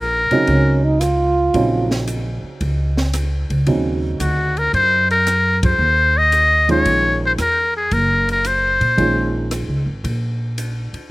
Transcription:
Already playing: upright bass A#1, muted trumpet A#4
0.31 upright piano C#3 F#3 C4 D#4, muted upright bass stroke, ride
0.47 upright bass C#2, trombone C#4, kick, ride
0.84 trombone D#4
1.00 trombone F4, cross-stick, hi-hat pedal, ride
1.54 upright bass A#1, upright piano C#3 F#3 C4 D#4, kick, ride
1.91 snare
2.07 hi-hat pedal, ride
2.43 muted upright bass stroke
2.61 upright bass C#2, kick, ride
2.97 snare
3.13 cross-stick, hi-hat pedal, ride
3.50 upright bass C#2, ride
3.67 upright bass D#2, upright piano C#3 F#3 C4 D#4, kick, ride
4.20 upright bass D2, muted trumpet F#4, hi-hat pedal, ride
4.57 muted trumpet A#4, ride
4.73 upright bass F#2, muted trumpet C5, kick, ride
5.11 muted trumpet A#4, ride
5.27 cross-stick, hi-hat pedal, ride
5.63 muted trumpet C5, kick, ride
5.79 upright bass D#2
6.18 muted trumpet D#5
6.32 hi-hat pedal, ride
6.69 upright piano D#3 G#3 C#4 F4, muted trumpet C#5, ride
6.85 upright bass A#1, kick, ride
7.25 muted trumpet C5
7.38 upright bass E2, muted trumpet A#4, cross-stick, hi-hat pedal, ride
7.77 muted trumpet G#4
7.91 upright bass F#1, muted trumpet A#4, kick, ride
8.29 muted trumpet A#4, ride
8.45 muted trumpet C5, hi-hat pedal, ride
8.80 upright bass A#2, ride
8.97 upright bass A#1, upright piano D#3 G#3 C#4 F4, kick, ride
9.51 cross-stick, hi-hat pedal, ride
9.68 upright bass C#2
9.86 upright bass G#1
10.04 upright bass A#1, kick, ride
10.58 hi-hat pedal, ride
10.93 muted upright bass stroke, ride

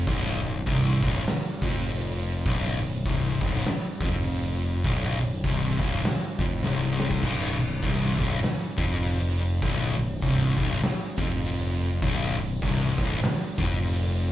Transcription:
0.07 picked electric bass B0, distorted electric guitar B1, kick, open hi-hat
0.26 snare
0.42 picked electric bass B0, distorted electric guitar B1
0.67 picked electric bass C1, distorted electric guitar C2, kick, open hi-hat
1.03 picked electric bass B0, distorted electric guitar B1, kick
1.27 muted picked electric bass stroke, muted distorted electric guitar stroke, snare, open hi-hat
1.62 picked electric bass F1, distorted electric guitar F2, kick
1.86 open hi-hat
2.46 picked electric bass B0, distorted electric guitar B1, kick, open hi-hat
2.65 snare
2.82 picked electric bass B0, distorted electric guitar B1
3.06 picked electric bass C1, distorted electric guitar C2, kick, open hi-hat
3.41 picked electric bass B0, distorted electric guitar B1, kick
3.65 muted picked electric bass stroke, muted distorted electric guitar stroke, snare, open hi-hat
4.01 picked electric bass F1, distorted electric guitar F2, kick
4.25 open hi-hat
4.84 picked electric bass B0, distorted electric guitar B1, kick, open hi-hat
5.04 snare
5.19 picked electric bass B0, distorted electric guitar B1
5.44 picked electric bass C1, distorted electric guitar C2, kick, open hi-hat
5.79 picked electric bass B0, distorted electric guitar B1, kick
6.04 muted picked electric bass stroke, muted distorted electric guitar stroke, snare, open hi-hat
6.39 picked electric bass F1, distorted electric guitar F2, kick
6.63 picked electric bass C1, distorted electric guitar C2, snare
7.00 snare
7.11 kick
7.23 picked electric bass B0, distorted electric guitar B1, kick, crash
7.59 picked electric bass B0, distorted electric guitar B1
7.83 picked electric bass C1, distorted electric guitar C2, kick, open hi-hat
8.18 picked electric bass B0, distorted electric guitar B1, kick
8.42 muted distorted electric guitar stroke, muted picked electric bass stroke, snare, open hi-hat
8.77 picked electric bass F1, distorted electric guitar F2, kick
9.02 open hi-hat
9.62 picked electric bass B0, distorted electric guitar B1, kick, open hi-hat
9.98 picked electric bass B0, distorted electric guitar B1
10.22 picked electric bass C1, distorted electric guitar C2, kick, open hi-hat
10.58 picked electric bass B0, distorted electric guitar B1, kick
10.82 muted distorted electric guitar stroke, muted picked electric bass stroke, snare, open hi-hat
11.18 picked electric bass F1, distorted electric guitar F2, kick
11.42 open hi-hat
12.02 picked electric bass B0, distorted electric guitar B1, kick, open hi-hat
12.38 picked electric bass B0, distorted electric guitar B1
12.62 picked electric bass C1, distorted electric guitar C2, kick, open hi-hat
12.98 picked electric bass B0, distorted electric guitar B1, kick
13.22 muted distorted electric guitar stroke, muted picked electric bass stroke, snare, open hi-hat
13.58 picked electric bass F1, distorted electric guitar F2, kick
13.83 open hi-hat

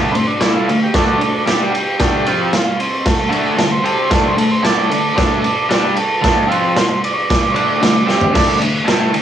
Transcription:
Already playing: overdriven electric guitar D3 A3 D4
0.11 overdriven electric guitar D3 A3, transistor combo organ B3 C4, ride
0.27 transistor combo organ D4
0.40 overdriven electric guitar A3 E4 A4, snare, ride
0.54 transistor combo organ F4
0.68 overdriven electric guitar D3 A3, ride
0.83 transistor combo organ G4
0.94 overdriven electric guitar D3 A3 D4, transistor combo organ A3 D4, kick, snare, ride
1.20 muted overdriven electric guitar stroke, ride
1.46 overdriven electric guitar G3 D4 G4, snare, ride
1.70 transistor combo organ F#4, muted overdriven electric guitar stroke
1.75 transistor combo organ G4, ride
2.00 overdriven electric guitar D3 A3 D4, kick, snare, ride
2.26 overdriven electric guitar F3 C4 F4, ride
2.53 transistor combo organ F4, snare, ride
2.80 transistor combo organ C4, ride
3.06 transistor combo organ A3, kick, snare, ride
3.30 overdriven electric guitar D3 A3 D4, ride
3.58 overdriven electric guitar D3 A3, transistor combo organ A4, snare, ride
3.72 transistor combo organ C5
3.84 overdriven electric guitar C4 G4 C5, transistor combo organ A4, ride
3.99 transistor combo organ C5
4.10 overdriven electric guitar D3 A3 D4, transistor combo organ A4, kick, snare, ride
4.27 transistor combo organ C5
4.36 overdriven electric guitar D3 A3, transistor combo organ A4, ride
4.51 transistor combo organ C5
4.63 overdriven electric guitar A3 E4 A4, transistor combo organ A4 D5, snare, ride
4.90 overdriven electric guitar D3 A3, ride
5.16 overdriven electric guitar D3 A3 D4, kick, snare, ride
5.44 muted overdriven electric guitar stroke, ride
5.69 overdriven electric guitar G3 D4 G4, snare, ride
5.95 transistor combo organ A4, muted overdriven electric guitar stroke, ride
6.21 overdriven electric guitar D3 A3 D4, kick, snare, ride
6.47 overdriven electric guitar F3 C4 F4
6.51 transistor combo organ C5, ride
6.76 snare, ride
7.04 transistor combo organ D5, ride
7.13 transistor combo organ C#5
7.18 transistor combo organ D5
7.30 kick, snare, ride
7.52 overdriven electric guitar D3 A3, transistor combo organ C#5
7.56 overdriven electric guitar D4, transistor combo organ D5, ride
7.81 overdriven electric guitar D3 A3, snare, ride
8.06 overdriven electric guitar C4 G4 C5, snare
8.21 floor tom
8.33 overdriven electric guitar D3 A3 D4, kick, snare, crash
8.59 overdriven electric guitar D3 A3, ride
8.85 overdriven electric guitar A3 E4 A4, snare, ride
9.12 overdriven electric guitar D3 A3, ride

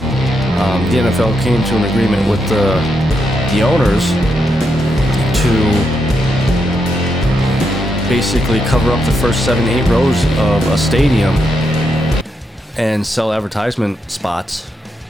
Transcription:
Already playing: distorted electric guitar D#2
0.11 picked electric bass C1, distorted electric guitar C2
0.48 picked electric bass F1, distorted electric guitar F2
1.24 picked electric bass C1, distorted electric guitar C2
1.61 picked electric bass G1, distorted electric guitar G2
2.36 picked electric bass C1, distorted electric guitar C2
2.73 picked electric bass D#1, distorted electric guitar D#2
3.10 picked electric bass C1, distorted electric guitar C2, kick, crash
3.48 crash
3.85 picked electric bass F1, distorted electric guitar F2, kick, crash
4.23 picked electric bass D#1, distorted electric guitar D#2, kick, crash
4.60 snare, crash
4.98 picked electric bass C1, distorted electric guitar C2, kick, crash
5.35 picked electric bass D#1, distorted electric guitar D#2, kick, crash
5.73 snare, crash
6.10 picked electric bass C1, distorted electric guitar C2, kick, crash
6.48 picked electric bass F1, distorted electric guitar F2, kick, crash
6.86 crash
7.23 picked electric bass C1, distorted electric guitar C2, kick, crash
7.60 picked electric bass G1, distorted electric guitar G2, snare, crash
7.98 crash
8.35 picked electric bass C1, distorted electric guitar C2, kick, crash
8.73 picked electric bass D#1, distorted electric guitar D#2, kick, crash
9.10 picked electric bass C1, distorted electric guitar C2, kick, crash
9.49 crash
9.86 picked electric bass F1, distorted electric guitar F2, kick, crash
10.23 picked electric bass D#1, distorted electric guitar D#2, kick, crash
10.61 snare, crash
10.99 picked electric bass C1, distorted electric guitar C2, kick, crash
11.36 picked electric bass D#1, distorted electric guitar D#2, kick, crash
11.74 crash
12.12 picked electric bass C1, distorted electric guitar C2, kick, crash

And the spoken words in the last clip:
um, the NFL came to an agreement with the the owners to basically cover up the first seven eight rows of a stadium and sell advertisement spots.